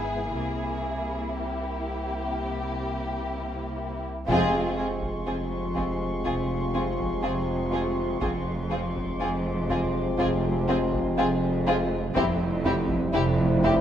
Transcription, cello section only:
0.00 0.31 G#2 medium
0.36 4.05 C3 soft
4.28 5.13 F2 medium
5.27 6.14 F2 medium
6.25 7.12 F2 soft
7.24 8.11 F2 soft
8.22 9.09 F2 medium
9.20 10.07 F2 medium
10.18 11.05 F2 medium
11.18 12.04 F2 medium
12.15 13.02 F2 medium
13.14 13.80 F2 medium

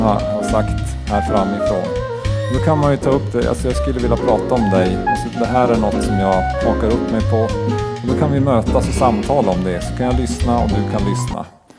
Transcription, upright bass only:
0.00 0.19 A#1 medium
0.20 0.48 G1 medium
0.49 0.78 G#1 medium
0.78 1.07 C2 medium
1.08 1.36 D#2 medium
1.37 1.66 F2 medium
1.66 1.95 A2 medium
1.96 2.24 A#2 medium
2.25 2.53 G#2 medium
2.54 2.82 G2 medium
2.83 3.00 F2 medium
3.01 muted upright bass stroke soft
3.12 3.29 G#2 medium
3.30 muted upright bass stroke soft
3.41 3.70 D#2 loud
3.70 3.99 C#2 medium
3.99 4.16 B1 medium
4.18 muted upright bass stroke soft
4.28 4.57 A#1 medium
4.57 4.86 G#1 medium
4.86 5.03 F#1 medium
5.05 muted upright bass stroke soft
5.16 5.44 A#1 medium
5.45 5.62 D#2 medium
5.63 muted upright bass stroke soft
5.74 6.03 C#2 loud
6.03 6.20 G#1 medium
6.22 muted upright bass stroke soft
6.33 6.61 C2 medium
6.62 6.90 C#2 loud
6.91 7.08 F2 medium
7.10 muted upright bass stroke soft
7.20 7.49 G2 medium
7.49 7.78 G#2 medium
7.78 8.07 A#2 medium
8.07 8.36 F2 loud
8.37 8.66 D#2 medium
8.66 8.94 C#2 medium
8.94 9.23 D#2 medium
9.23 9.52 D2 medium
9.53 9.81 C2 medium
9.81 10.10 A#1 loud
10.11 10.40 D2 medium
10.40 10.69 F2 medium
10.69 10.98 G2 medium
10.98 11.27 B2 medium
11.28 11.34 C3 medium

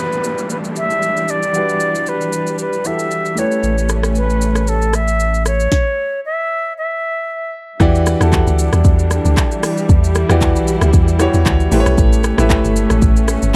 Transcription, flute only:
0.00 0.51 B4 medium
0.52 0.58 B4 medium
0.78 1.32 E5 loud
1.30 2.10 D5 loud
2.09 2.60 B4 medium
2.61 2.88 B4 medium
2.86 3.40 E5 loud
3.39 3.89 C#5 medium
4.17 4.70 B4 medium
4.69 4.96 A4 medium
4.95 5.46 E5 loud
5.47 6.20 C#5 loud
6.26 6.73 E5 loud
6.78 7.51 E5 medium

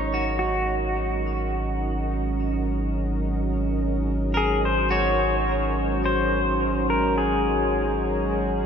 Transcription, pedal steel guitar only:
0.00 0.42 C#5 medium
0.39 2.05 F#4 medium
4.37 4.65 G#4 medium
4.65 4.91 C5 medium
4.92 6.05 C#5 loud
6.05 6.93 C5 medium
6.90 7.19 A#4 medium
7.18 8.66 G#4 medium

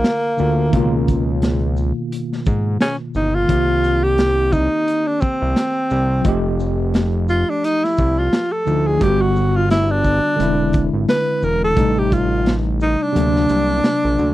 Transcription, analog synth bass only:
0.40 0.70 D2 loud
0.73 1.93 C#2 loud
2.47 2.78 G#2 medium
3.15 3.46 G1 medium
3.49 4.69 C2 loud
5.42 5.55 C2 medium
5.91 6.22 C2 medium
6.25 7.44 F1 loud
7.99 8.29 C2 medium
8.67 8.98 D2 medium
9.01 10.20 G1 loud
10.40 10.90 E1 loud
10.93 11.07 G#1 medium
11.43 11.74 E1 medium
11.77 12.96 A1 loud
13.16 13.46 D2 loud
13.50 13.81 C2 medium
14.04 14.17 A#1 medium
14.19 14.33 D2 medium

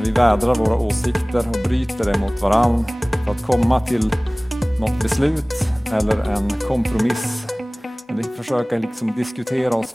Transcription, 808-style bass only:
0.05 0.42 F#1 medium
0.41 0.87 B1 medium
0.90 1.01 B1 medium
1.04 1.61 B1 loud
1.64 1.76 B1 loud
2.03 2.40 F#1 medium
2.39 2.85 B1 medium
3.02 3.11 A1 medium
3.52 3.61 B1 medium
3.63 3.74 B1 loud
4.02 4.39 F#1 medium
4.37 4.83 B1 medium
4.87 4.98 B1 medium
5.01 5.58 B1 loud
5.61 5.72 B1 loud
6.00 6.37 F#1 medium
6.36 6.82 B1 medium
6.85 6.96 A1 medium

